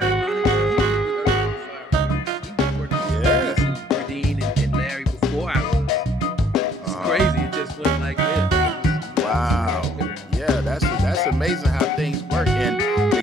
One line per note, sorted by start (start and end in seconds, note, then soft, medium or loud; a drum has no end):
0.00 0.18 G#1 loud
0.00 0.13 F#4 loud
0.00 0.30 F#4 loud
0.00 0.18 A#4 loud
0.00 0.18 C5 loud
0.00 0.17 F#5 loud
0.28 1.60 G#4 loud
0.44 0.67 G#1 medium
0.44 0.63 F#4 medium
0.44 0.68 A#4 medium
0.44 0.67 C5 loud
0.44 0.66 F#5 medium
0.44 kick loud
0.44 snare loud
0.77 1.00 G#1 loud
0.77 0.96 F#4 loud
0.77 1.01 A#4 loud
0.77 1.00 C5 medium
0.77 1.00 F#5 medium
0.77 kick loud
0.77 snare loud
1.25 1.49 G#1 medium
1.25 1.45 F#4 loud
1.25 1.50 A#4 medium
1.25 1.49 C5 medium
1.25 1.49 F#5 medium
1.25 kick loud
1.25 snare loud
1.25 crash medium
1.92 2.17 C#2 loud
1.92 2.04 D#4 loud
1.92 muted clean electric guitar stroke soft
1.92 kick loud
1.92 closed hi-hat medium
1.92 low conga medium
2.09 2.23 F4 medium
2.09 2.23 B4 medium
2.09 2.22 D#5 medium
2.09 closed hi-hat soft
2.09 high conga medium
2.26 2.37 F4 medium
2.26 muted clean electric guitar stroke soft
2.26 closed hi-hat medium
2.43 muted clean electric guitar stroke medium
2.43 muted fingered electric bass stroke soft
2.43 closed hi-hat soft
2.58 2.83 C#2 medium
2.58 2.69 C#4 medium
2.58 muted clean electric guitar stroke soft
2.58 snare loud
2.75 muted clean electric guitar stroke soft
2.75 muted conga soft
2.91 3.18 D#4 medium
2.91 3.05 F4 medium
2.91 3.06 B4 medium
2.91 3.07 D#5 medium
2.91 open hi-hat medium
2.91 high conga medium
2.91 low conga medium
3.08 3.25 D#2 medium
3.08 muted clean electric guitar stroke soft
3.08 closed hi-hat medium
3.24 3.37 C#2 medium
3.24 3.38 F4 medium
3.24 3.51 F4 loud
3.24 3.39 B4 medium
3.24 3.39 D#5 loud
3.24 kick medium
3.24 closed hi-hat medium
3.24 muted conga soft
3.41 muted clean electric guitar stroke soft
3.41 closed hi-hat soft
3.41 muted conga soft
3.56 3.71 C#3 medium
3.56 3.68 F4 medium
3.56 3.68 B4 medium
3.56 3.69 D#5 medium
3.56 kick loud
3.56 closed hi-hat medium
3.56 high conga medium
3.74 muted clean electric guitar stroke medium
3.74 closed hi-hat medium
3.90 4.04 F4 medium
3.90 4.05 B4 medium
3.90 4.05 D#5 medium
3.90 snare loud
4.08 muted fingered electric bass stroke soft
4.08 closed hi-hat soft
4.08 muted conga soft
4.23 4.48 G#1 medium
4.23 muted clean electric guitar stroke soft
4.23 kick loud
4.23 closed hi-hat medium
4.23 high conga medium
4.41 4.52 F4 medium
4.41 4.51 B4 medium
4.41 4.51 D#5 medium
4.41 snare soft
4.41 closed hi-hat medium
4.56 4.81 C#2 loud
4.56 muted clean electric guitar stroke soft
4.56 closed hi-hat medium
4.56 low conga medium
4.73 4.87 F4 medium
4.73 4.86 B4 medium
4.73 4.86 D#5 medium
4.73 closed hi-hat soft
4.73 high conga medium
4.89 muted clean electric guitar stroke soft
4.89 closed hi-hat medium
5.06 muted fingered electric bass stroke medium
5.06 muted clean electric guitar stroke medium
5.06 kick medium
5.06 closed hi-hat medium
5.22 5.46 B1 medium
5.22 muted clean electric guitar stroke soft
5.22 snare loud
5.22 muted conga soft
5.39 muted clean electric guitar stroke soft
5.39 closed hi-hat soft
5.55 5.75 F4 medium
5.55 5.73 B4 medium
5.55 5.71 D#5 medium
5.55 kick loud
5.55 open hi-hat medium
5.55 high conga medium
5.55 low conga medium
5.73 5.84 C#2 medium
5.73 muted clean electric guitar stroke soft
5.73 kick loud
5.73 closed hi-hat medium
5.88 6.02 F4 medium
5.88 6.02 B4 medium
5.88 6.03 D#5 loud
5.88 closed hi-hat loud
6.06 6.17 B1 medium
6.06 muted clean electric guitar stroke soft
6.06 closed hi-hat soft
6.06 muted conga soft
6.20 6.32 F4 medium
6.20 6.32 B4 medium
6.20 6.33 D#5 medium
6.20 closed hi-hat medium
6.20 high conga medium
6.38 6.50 G#1 medium
6.38 muted clean electric guitar stroke medium
6.38 kick loud
6.38 closed hi-hat soft
6.54 6.68 F4 medium
6.54 6.69 B4 medium
6.54 6.69 D#5 medium
6.54 snare loud
6.71 closed hi-hat soft
6.71 muted conga soft
6.87 muted clean electric guitar stroke soft
6.87 closed hi-hat medium
6.87 high conga medium
7.04 7.15 F4 medium
7.04 7.14 B4 medium
7.04 7.14 D#5 medium
7.04 snare soft
7.04 closed hi-hat medium
7.19 7.44 D#2 medium
7.19 7.30 D#4 loud
7.19 kick loud
7.19 closed hi-hat medium
7.19 muted conga soft
7.19 low conga medium
7.37 7.51 G4 medium
7.37 7.50 C#5 medium
7.37 7.50 F#5 medium
7.37 closed hi-hat soft
7.37 muted conga soft
7.37 high conga medium
7.52 7.63 F#4 medium
7.52 muted clean electric guitar stroke soft
7.52 closed hi-hat medium
7.70 muted clean electric guitar stroke medium
7.70 muted fingered electric bass stroke soft
7.70 closed hi-hat medium
7.85 8.10 D#2 loud
7.85 7.96 C#4 loud
7.85 muted clean electric guitar stroke medium
7.85 snare loud
7.85 clap medium
7.85 muted conga soft
8.02 muted clean electric guitar stroke soft
8.02 closed hi-hat soft
8.02 muted conga soft
8.18 8.44 D#4 loud
8.18 8.33 G4 loud
8.18 8.33 C#5 medium
8.18 8.34 F#5 medium
8.18 open hi-hat medium
8.18 high conga medium
8.18 low conga medium
8.36 8.47 F#2 medium
8.36 closed hi-hat medium
8.51 8.64 D#2 loud
8.51 8.78 F#4 loud
8.51 8.66 G4 medium
8.51 8.66 C#5 medium
8.51 8.67 F#5 loud
8.51 kick medium
8.51 closed hi-hat medium
8.51 muted conga soft
8.68 muted clean electric guitar stroke soft
8.68 closed hi-hat soft
8.68 muted conga soft
8.84 8.97 D#3 loud
8.84 8.96 G4 medium
8.84 8.96 C#5 medium
8.84 8.97 F#5 medium
8.84 kick medium
8.84 closed hi-hat medium
8.84 high conga medium
9.02 muted clean electric guitar stroke medium
9.02 closed hi-hat medium
9.17 9.32 G4 medium
9.17 9.32 C#5 medium
9.17 9.33 F#5 medium
9.17 snare loud
9.17 clap loud
9.17 muted conga soft
9.34 9.51 D#2 medium
9.34 closed hi-hat soft
9.34 muted conga soft
9.50 9.67 F2 loud
9.50 muted clean electric guitar stroke soft
9.50 kick loud
9.50 closed hi-hat medium
9.50 high conga medium
9.67 9.82 E2 loud
9.67 9.79 G4 medium
9.67 9.78 C#5 medium
9.67 9.77 F#5 medium
9.67 snare soft
9.67 closed hi-hat medium
9.82 10.07 D#2 loud
9.82 muted clean electric guitar stroke soft
9.82 closed hi-hat medium
9.82 muted conga soft
9.82 low conga medium
10.00 10.14 G4 medium
10.00 10.14 C#5 medium
10.00 10.13 F#5 medium
10.00 closed hi-hat soft
10.00 high conga medium
10.16 muted clean electric guitar stroke soft
10.16 closed hi-hat medium
10.33 muted fingered electric bass stroke medium
10.33 muted clean electric guitar stroke soft
10.33 kick loud
10.33 closed hi-hat medium
10.48 10.73 C#2 loud
10.48 muted clean electric guitar stroke medium
10.48 snare loud
10.48 clap medium
10.48 muted conga soft
10.66 muted clean electric guitar stroke soft
10.66 closed hi-hat soft
10.66 muted conga soft
10.82 11.03 G4 medium
10.82 11.00 C#5 loud
10.82 10.98 F#5 loud
10.82 kick loud
10.82 open hi-hat medium
10.82 high conga medium
10.82 low conga medium
10.99 11.11 F#2 medium
10.99 muted clean electric guitar stroke soft
10.99 kick medium
10.99 closed hi-hat medium
11.15 11.36 G4 medium
11.15 11.33 C#5 medium
11.15 11.31 F#5 loud
11.15 closed hi-hat medium
11.31 11.43 D#2 medium
11.31 muted clean electric guitar stroke medium
11.31 closed hi-hat soft
11.31 muted conga soft
11.47 11.59 G4 medium
11.47 11.59 C#5 medium
11.47 11.60 F#5 medium
11.47 closed hi-hat medium
11.47 high conga medium
11.65 11.77 D#2 medium
11.65 muted clean electric guitar stroke medium
11.65 kick loud
11.65 closed hi-hat medium
11.80 11.95 G4 medium
11.80 11.95 C#5 medium
11.80 11.96 F#5 medium
11.80 muted fingered electric bass stroke soft
11.80 snare loud
11.80 clap loud
11.80 muted conga soft
11.98 12.09 D#3 medium
11.98 closed hi-hat soft
11.98 muted conga soft
12.13 muted clean electric guitar stroke soft
12.13 closed hi-hat medium
12.13 high conga medium
12.30 12.43 D#2 medium
12.30 12.42 G4 medium
12.30 12.41 C#5 medium
12.30 12.41 F#5 medium
12.30 snare soft
12.30 closed hi-hat medium
12.46 12.59 G#1 medium
12.46 12.81 F#4 medium
12.46 kick medium
12.46 closed hi-hat medium
12.46 low conga medium
12.64 closed hi-hat soft
12.64 muted conga soft
12.64 high conga medium
12.79 13.13 G#4 loud
12.79 13.00 A#4 medium
12.79 13.01 C5 loud
12.79 13.01 F#5 medium
12.79 muted fingered electric bass stroke soft
12.79 closed hi-hat medium
12.97 13.09 G#2 loud
12.97 closed hi-hat soft
13.12 13.21 F#4 loud
13.12 muted clean electric guitar stroke soft
13.12 muted fingered electric bass stroke soft
13.12 snare medium
13.12 clap medium